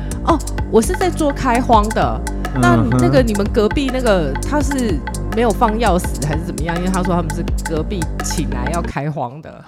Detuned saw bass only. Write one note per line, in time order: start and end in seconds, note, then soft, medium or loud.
0.00 0.11 G1 loud
0.11 0.28 A#1 medium
0.30 0.75 G1 loud
0.83 1.72 G1 medium
1.73 2.03 G1 loud
2.02 2.26 A#1 medium
2.27 2.82 G1 medium
2.81 2.98 A#1 medium
2.99 3.16 G1 medium
3.17 3.62 G1 loud
3.71 4.60 G1 medium
4.61 4.91 G1 loud
4.89 5.14 A#1 medium
5.15 5.86 G1 medium
5.86 6.03 A#1 medium
6.04 6.50 G1 loud
6.58 7.47 G1 loud
7.48 7.78 G1 loud
7.77 8.01 A#1 medium
8.02 8.55 G1 medium
8.56 8.73 A#1 loud
8.74 8.91 A#1 medium